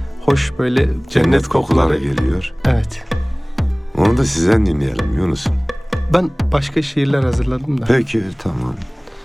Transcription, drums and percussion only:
0.30 kick loud
0.30 cross-stick medium
0.77 kick loud
1.24 kick medium
1.24 cross-stick medium
1.71 kick loud
2.18 kick medium
2.18 cross-stick medium
2.65 kick loud
3.11 kick medium
3.11 cross-stick medium
3.58 kick loud
4.05 kick medium
4.05 cross-stick medium
4.52 kick loud
4.99 kick medium
4.99 cross-stick medium
5.46 kick loud
5.69 cross-stick medium
5.93 kick medium
5.93 cross-stick medium
6.39 kick loud
7.10 mid tom medium
7.22 floor tom medium
7.33 kick medium

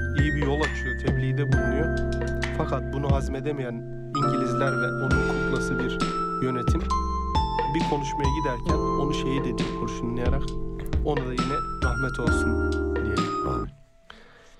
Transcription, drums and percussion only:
0.18 kick medium
0.42 cross-stick medium
0.63 finger snap loud
0.63 closed hi-hat medium
1.07 kick medium
1.07 closed hi-hat medium
1.52 kick loud
1.52 closed hi-hat medium
1.97 closed hi-hat medium
2.12 closed hi-hat medium
2.21 cross-stick medium
2.27 closed hi-hat medium
2.42 finger snap loud
2.42 closed hi-hat medium
3.09 kick loud
5.11 kick loud
5.11 closed hi-hat medium
5.11 crash loud
5.56 closed hi-hat medium
5.79 cross-stick medium
6.00 snare loud
6.00 closed hi-hat medium
6.68 kick loud
6.90 closed hi-hat medium
7.35 kick medium
7.59 cross-stick loud
7.80 snare loud
7.80 closed hi-hat medium
8.24 kick medium
8.24 closed hi-hat medium
8.69 kick loud
8.69 closed hi-hat medium
9.14 closed hi-hat medium
9.38 cross-stick medium
9.59 snare loud
9.59 closed hi-hat medium
10.26 kick loud
10.48 closed hi-hat medium
10.93 kick loud
11.17 cross-stick loud
11.38 snare loud
11.38 closed hi-hat medium
11.82 kick medium
11.82 closed hi-hat medium
12.27 kick loud
12.27 closed hi-hat medium
12.72 closed hi-hat medium
12.96 cross-stick medium
13.17 snare loud
13.17 closed hi-hat medium

